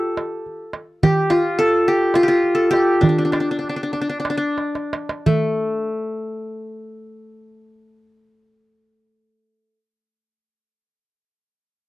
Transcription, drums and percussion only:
0, 0, Header, 1, 2, 480
1, 0, Start_track
1, 0, Tempo, 562324
1, 871, Time_signature, 7, 3, 24, 8
1, 2322, Tempo, 604839
1, 3282, Tempo, 643087
1, 3762, Tempo, 692042
1, 8836, End_track
2, 0, Start_track
2, 0, Title_t, "Darbuka"
2, 148, Note_on_c, 9, 63, 67
2, 233, Note_off_c, 9, 63, 0
2, 395, Note_on_c, 9, 62, 22
2, 480, Note_off_c, 9, 62, 0
2, 626, Note_on_c, 9, 63, 59
2, 711, Note_off_c, 9, 63, 0
2, 881, Note_on_c, 9, 64, 94
2, 966, Note_off_c, 9, 64, 0
2, 1116, Note_on_c, 9, 63, 70
2, 1202, Note_off_c, 9, 63, 0
2, 1599, Note_on_c, 9, 62, 24
2, 1684, Note_off_c, 9, 62, 0
2, 1827, Note_on_c, 9, 63, 71
2, 1912, Note_off_c, 9, 63, 0
2, 2079, Note_on_c, 9, 62, 27
2, 2164, Note_off_c, 9, 62, 0
2, 2331, Note_on_c, 9, 63, 61
2, 2411, Note_off_c, 9, 63, 0
2, 2568, Note_on_c, 9, 64, 81
2, 2648, Note_off_c, 9, 64, 0
2, 2808, Note_on_c, 9, 63, 82
2, 2888, Note_off_c, 9, 63, 0
2, 3052, Note_on_c, 9, 62, 27
2, 3131, Note_off_c, 9, 62, 0
2, 3294, Note_on_c, 9, 62, 27
2, 3368, Note_off_c, 9, 62, 0
2, 3521, Note_on_c, 9, 63, 73
2, 3596, Note_off_c, 9, 63, 0
2, 3765, Note_on_c, 9, 63, 51
2, 3834, Note_off_c, 9, 63, 0
2, 3887, Note_on_c, 9, 62, 67
2, 3956, Note_off_c, 9, 62, 0
2, 4010, Note_on_c, 9, 63, 72
2, 4079, Note_off_c, 9, 63, 0
2, 4123, Note_on_c, 9, 62, 90
2, 4192, Note_off_c, 9, 62, 0
2, 4241, Note_on_c, 9, 64, 73
2, 4311, Note_off_c, 9, 64, 0
2, 8836, End_track
0, 0, End_of_file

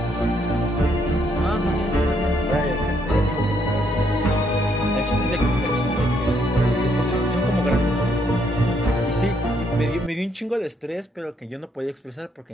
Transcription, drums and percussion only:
0, 0, Header, 1, 2, 480
1, 0, Start_track
1, 0, Tempo, 576923
1, 657, Time_signature, 4, 2, 24, 8
1, 8373, End_track
2, 0, Start_track
2, 0, Title_t, "Taiko and cinematic ensemble drums"
2, 664, Note_on_c, 9, 41, 91
2, 747, Note_off_c, 9, 41, 0
2, 1619, Note_on_c, 9, 41, 70
2, 1703, Note_off_c, 9, 41, 0
2, 2579, Note_on_c, 9, 41, 93
2, 2662, Note_off_c, 9, 41, 0
2, 3536, Note_on_c, 9, 41, 74
2, 3620, Note_off_c, 9, 41, 0
2, 4495, Note_on_c, 9, 41, 114
2, 4578, Note_off_c, 9, 41, 0
2, 4980, Note_on_c, 9, 45, 59
2, 5063, Note_off_c, 9, 45, 0
2, 5223, Note_on_c, 9, 45, 50
2, 5306, Note_off_c, 9, 45, 0
2, 5466, Note_on_c, 9, 41, 82
2, 5549, Note_off_c, 9, 41, 0
2, 6423, Note_on_c, 9, 41, 109
2, 6506, Note_off_c, 9, 41, 0
2, 6904, Note_on_c, 9, 45, 54
2, 6987, Note_off_c, 9, 45, 0
2, 7137, Note_on_c, 9, 45, 49
2, 7220, Note_off_c, 9, 45, 0
2, 7375, Note_on_c, 9, 41, 72
2, 7459, Note_off_c, 9, 41, 0
2, 8373, End_track
0, 0, End_of_file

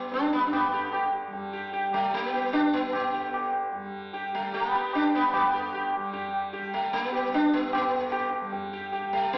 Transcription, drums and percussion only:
0, 0, Header, 1, 2, 480
1, 0, Start_track
1, 0, Tempo, 399734
1, 635, Time_signature, 3, 2, 24, 8
1, 11254, End_track
2, 0, Start_track
2, 0, Title_t, "Tabla"
2, 144, Note_on_c, 9, 62, 74
2, 264, Note_off_c, 9, 62, 0
2, 269, Note_on_c, 9, 62, 50
2, 387, Note_on_c, 9, 37, 52
2, 389, Note_off_c, 9, 62, 0
2, 507, Note_off_c, 9, 37, 0
2, 519, Note_on_c, 9, 62, 51
2, 635, Note_on_c, 9, 60, 86
2, 635, Note_on_c, 9, 64, 78
2, 639, Note_off_c, 9, 62, 0
2, 755, Note_off_c, 9, 60, 0
2, 755, Note_off_c, 9, 64, 0
2, 1118, Note_on_c, 9, 60, 68
2, 1238, Note_off_c, 9, 60, 0
2, 1603, Note_on_c, 9, 63, 67
2, 1603, Note_on_c, 9, 64, 60
2, 1723, Note_off_c, 9, 63, 0
2, 1723, Note_off_c, 9, 64, 0
2, 2077, Note_on_c, 9, 63, 69
2, 2197, Note_off_c, 9, 63, 0
2, 2318, Note_on_c, 9, 60, 52
2, 2438, Note_off_c, 9, 60, 0
2, 2558, Note_on_c, 9, 63, 70
2, 2678, Note_off_c, 9, 63, 0
2, 2791, Note_on_c, 9, 60, 53
2, 2911, Note_off_c, 9, 60, 0
2, 3044, Note_on_c, 9, 60, 70
2, 3044, Note_on_c, 9, 64, 62
2, 3164, Note_off_c, 9, 60, 0
2, 3164, Note_off_c, 9, 64, 0
2, 3283, Note_on_c, 9, 64, 48
2, 3403, Note_off_c, 9, 64, 0
2, 3520, Note_on_c, 9, 60, 82
2, 3520, Note_on_c, 9, 64, 78
2, 3640, Note_off_c, 9, 60, 0
2, 3640, Note_off_c, 9, 64, 0
2, 4011, Note_on_c, 9, 60, 72
2, 4131, Note_off_c, 9, 60, 0
2, 4240, Note_on_c, 9, 60, 47
2, 4360, Note_off_c, 9, 60, 0
2, 4478, Note_on_c, 9, 63, 66
2, 4478, Note_on_c, 9, 64, 64
2, 4598, Note_off_c, 9, 63, 0
2, 4598, Note_off_c, 9, 64, 0
2, 4964, Note_on_c, 9, 63, 68
2, 5084, Note_off_c, 9, 63, 0
2, 5439, Note_on_c, 9, 63, 73
2, 5559, Note_off_c, 9, 63, 0
2, 5681, Note_on_c, 9, 60, 49
2, 5801, Note_off_c, 9, 60, 0
2, 5923, Note_on_c, 9, 60, 68
2, 6043, Note_off_c, 9, 60, 0
2, 6409, Note_on_c, 9, 60, 97
2, 6409, Note_on_c, 9, 64, 79
2, 6529, Note_off_c, 9, 60, 0
2, 6529, Note_off_c, 9, 64, 0
2, 6881, Note_on_c, 9, 60, 72
2, 7001, Note_off_c, 9, 60, 0
2, 7131, Note_on_c, 9, 60, 52
2, 7251, Note_off_c, 9, 60, 0
2, 7374, Note_on_c, 9, 63, 77
2, 7374, Note_on_c, 9, 64, 69
2, 7494, Note_off_c, 9, 63, 0
2, 7494, Note_off_c, 9, 64, 0
2, 7613, Note_on_c, 9, 60, 57
2, 7733, Note_off_c, 9, 60, 0
2, 7853, Note_on_c, 9, 63, 72
2, 7973, Note_off_c, 9, 63, 0
2, 8326, Note_on_c, 9, 63, 71
2, 8446, Note_off_c, 9, 63, 0
2, 8573, Note_on_c, 9, 60, 52
2, 8693, Note_off_c, 9, 60, 0
2, 8804, Note_on_c, 9, 62, 78
2, 8924, Note_off_c, 9, 62, 0
2, 8927, Note_on_c, 9, 62, 61
2, 9047, Note_off_c, 9, 62, 0
2, 9048, Note_on_c, 9, 37, 57
2, 9168, Note_off_c, 9, 37, 0
2, 9168, Note_on_c, 9, 62, 53
2, 9284, Note_on_c, 9, 60, 92
2, 9284, Note_on_c, 9, 64, 85
2, 9288, Note_off_c, 9, 62, 0
2, 9404, Note_off_c, 9, 60, 0
2, 9404, Note_off_c, 9, 64, 0
2, 9751, Note_on_c, 9, 60, 72
2, 9871, Note_off_c, 9, 60, 0
2, 10003, Note_on_c, 9, 60, 50
2, 10123, Note_off_c, 9, 60, 0
2, 10239, Note_on_c, 9, 63, 77
2, 10239, Note_on_c, 9, 64, 73
2, 10359, Note_off_c, 9, 63, 0
2, 10359, Note_off_c, 9, 64, 0
2, 10718, Note_on_c, 9, 63, 77
2, 10838, Note_off_c, 9, 63, 0
2, 11184, Note_on_c, 9, 63, 76
2, 11254, Note_off_c, 9, 63, 0
2, 11254, End_track
0, 0, End_of_file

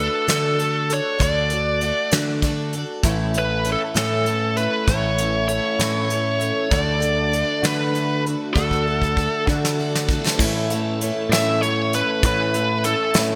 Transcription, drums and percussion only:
0, 0, Header, 1, 2, 480
1, 0, Start_track
1, 0, Key_signature, 3, "major"
1, 0, Tempo, 612870
1, 944, Time_signature, 6, 3, 24, 8
1, 10459, End_track
2, 0, Start_track
2, 0, Title_t, "Drums"
2, 221, Note_on_c, 9, 42, 76
2, 231, Note_on_c, 9, 38, 95
2, 300, Note_off_c, 9, 42, 0
2, 309, Note_off_c, 9, 38, 0
2, 465, Note_on_c, 9, 42, 54
2, 543, Note_off_c, 9, 42, 0
2, 704, Note_on_c, 9, 42, 56
2, 782, Note_off_c, 9, 42, 0
2, 941, Note_on_c, 9, 36, 94
2, 944, Note_on_c, 9, 42, 73
2, 1019, Note_off_c, 9, 36, 0
2, 1022, Note_off_c, 9, 42, 0
2, 1175, Note_on_c, 9, 42, 58
2, 1253, Note_off_c, 9, 42, 0
2, 1417, Note_on_c, 9, 42, 56
2, 1495, Note_off_c, 9, 42, 0
2, 1656, Note_on_c, 9, 42, 71
2, 1666, Note_on_c, 9, 38, 91
2, 1734, Note_off_c, 9, 42, 0
2, 1744, Note_off_c, 9, 38, 0
2, 1898, Note_on_c, 9, 36, 71
2, 1899, Note_on_c, 9, 42, 53
2, 1977, Note_off_c, 9, 36, 0
2, 1977, Note_off_c, 9, 42, 0
2, 2137, Note_on_c, 9, 42, 51
2, 2215, Note_off_c, 9, 42, 0
2, 2377, Note_on_c, 9, 36, 97
2, 2378, Note_on_c, 9, 42, 71
2, 2455, Note_off_c, 9, 36, 0
2, 2457, Note_off_c, 9, 42, 0
2, 2617, Note_on_c, 9, 42, 53
2, 2695, Note_off_c, 9, 42, 0
2, 2855, Note_on_c, 9, 42, 58
2, 2933, Note_off_c, 9, 42, 0
2, 3098, Note_on_c, 9, 42, 71
2, 3107, Note_on_c, 9, 38, 94
2, 3176, Note_off_c, 9, 42, 0
2, 3186, Note_off_c, 9, 38, 0
2, 3337, Note_on_c, 9, 42, 54
2, 3415, Note_off_c, 9, 42, 0
2, 3578, Note_on_c, 9, 42, 57
2, 3656, Note_off_c, 9, 42, 0
2, 3819, Note_on_c, 9, 36, 98
2, 3823, Note_on_c, 9, 42, 72
2, 3898, Note_off_c, 9, 36, 0
2, 3901, Note_off_c, 9, 42, 0
2, 4059, Note_on_c, 9, 42, 61
2, 4137, Note_off_c, 9, 42, 0
2, 4295, Note_on_c, 9, 42, 62
2, 4374, Note_off_c, 9, 42, 0
2, 4539, Note_on_c, 9, 42, 73
2, 4548, Note_on_c, 9, 38, 99
2, 4617, Note_off_c, 9, 42, 0
2, 4627, Note_off_c, 9, 38, 0
2, 4779, Note_on_c, 9, 42, 59
2, 4857, Note_off_c, 9, 42, 0
2, 5018, Note_on_c, 9, 42, 56
2, 5097, Note_off_c, 9, 42, 0
2, 5259, Note_on_c, 9, 36, 98
2, 5259, Note_on_c, 9, 42, 74
2, 5337, Note_off_c, 9, 36, 0
2, 5337, Note_off_c, 9, 42, 0
2, 5497, Note_on_c, 9, 42, 58
2, 5575, Note_off_c, 9, 42, 0
2, 5743, Note_on_c, 9, 42, 58
2, 5821, Note_off_c, 9, 42, 0
2, 5980, Note_on_c, 9, 42, 75
2, 5990, Note_on_c, 9, 38, 97
2, 6059, Note_off_c, 9, 42, 0
2, 6068, Note_off_c, 9, 38, 0
2, 6226, Note_on_c, 9, 42, 52
2, 6305, Note_off_c, 9, 42, 0
2, 6472, Note_on_c, 9, 42, 51
2, 6551, Note_off_c, 9, 42, 0
2, 6701, Note_on_c, 9, 36, 95
2, 6779, Note_off_c, 9, 36, 0
2, 6822, Note_on_c, 9, 36, 51
2, 6901, Note_off_c, 9, 36, 0
2, 7062, Note_on_c, 9, 36, 53
2, 7140, Note_off_c, 9, 36, 0
2, 7182, Note_on_c, 9, 36, 70
2, 7260, Note_off_c, 9, 36, 0
2, 7419, Note_on_c, 9, 36, 68
2, 7498, Note_off_c, 9, 36, 0
2, 7555, Note_on_c, 9, 38, 60
2, 7634, Note_off_c, 9, 38, 0
2, 7797, Note_on_c, 9, 38, 68
2, 7875, Note_off_c, 9, 38, 0
2, 7899, Note_on_c, 9, 36, 84
2, 7978, Note_off_c, 9, 36, 0
2, 8043, Note_on_c, 9, 38, 71
2, 8121, Note_off_c, 9, 38, 0
2, 8139, Note_on_c, 9, 36, 96
2, 8143, Note_on_c, 9, 49, 100
2, 8218, Note_off_c, 9, 36, 0
2, 8221, Note_off_c, 9, 49, 0
2, 8381, Note_on_c, 9, 42, 68
2, 8460, Note_off_c, 9, 42, 0
2, 8623, Note_on_c, 9, 42, 70
2, 8702, Note_off_c, 9, 42, 0
2, 8866, Note_on_c, 9, 42, 81
2, 8875, Note_on_c, 9, 38, 100
2, 8944, Note_off_c, 9, 42, 0
2, 8953, Note_off_c, 9, 38, 0
2, 9107, Note_on_c, 9, 42, 60
2, 9185, Note_off_c, 9, 42, 0
2, 9345, Note_on_c, 9, 42, 68
2, 9423, Note_off_c, 9, 42, 0
2, 9580, Note_on_c, 9, 36, 102
2, 9580, Note_on_c, 9, 42, 81
2, 9658, Note_off_c, 9, 36, 0
2, 9658, Note_off_c, 9, 42, 0
2, 9822, Note_on_c, 9, 42, 65
2, 9900, Note_off_c, 9, 42, 0
2, 10055, Note_on_c, 9, 42, 67
2, 10133, Note_off_c, 9, 42, 0
2, 10290, Note_on_c, 9, 42, 81
2, 10299, Note_on_c, 9, 38, 105
2, 10368, Note_off_c, 9, 42, 0
2, 10378, Note_off_c, 9, 38, 0
2, 10459, End_track
0, 0, End_of_file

